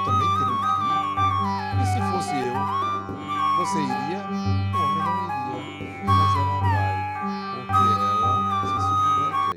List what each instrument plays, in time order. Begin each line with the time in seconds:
Already playing: tanpura G2 D3 G3
0.08 bansuri D#6, tabla tin, tabla ge
0.19 tanpura G2, bansuri D6
0.36 bansuri D#6, tabla na
0.49 bansuri C#6, tabla ke
0.63 bansuri D#6, tabla na
0.76 tanpura D3, bansuri D#6
0.81 bansuri D6
0.90 tabla na
1.03 bansuri C#6
1.16 bansuri D6, tabla na, tabla ge
1.31 bansuri C#6
1.38 tanpura G3
1.45 bansuri B5
1.59 bansuri G#5
1.72 bansuri G5, tabla tin, tabla ge
1.86 bansuri F#5
1.96 tanpura G3, bansuri G#5
2.01 tabla na
2.12 bansuri G5, tabla ke
2.26 bansuri F#5, tabla tin
2.41 bansuri G#5
2.52 tanpura G2, bansuri B5, tabla na
2.68 bansuri C#6
2.82 bansuri D6, tabla te
2.95 tabla te
3.09 tanpura D3, tabla ke
3.22 tabla te
3.29 bansuri D6
3.35 bansuri C#6 D6, tabla na
3.61 bansuri B5 C#6
3.70 tanpura G3
3.89 bansuri G#5, tabla tin
4.18 tabla na
4.28 tanpura G3
4.45 tabla tin, tabla ge
4.73 bansuri C#6
4.86 tanpura G2
5.00 bansuri C#6, tabla na
5.06 bansuri B5
5.29 bansuri G#5
5.45 tanpura D3
5.54 tabla te
5.67 tabla te
5.81 tabla ke
5.95 tabla te
6.00 tanpura G3
6.08 bansuri C#6, tabla na, tabla ge
6.36 bansuri B5, tabla ge
6.61 tanpura D3, bansuri G#5, tabla tin, tabla ge
7.15 tabla na
7.21 tanpura G3
7.42 tabla na
7.69 bansuri D#6, tabla na, tabla ge
7.77 tanpura G3
7.99 bansuri D#6
8.23 tabla tin, tabla ge
8.34 tanpura G2
8.50 bansuri D6, tabla na
8.63 tabla ke
8.77 bansuri D#6, tabla tin, tabla ge
8.91 tanpura D3
9.04 tabla na
9.18 tabla ke
9.31 bansuri C#6, tabla na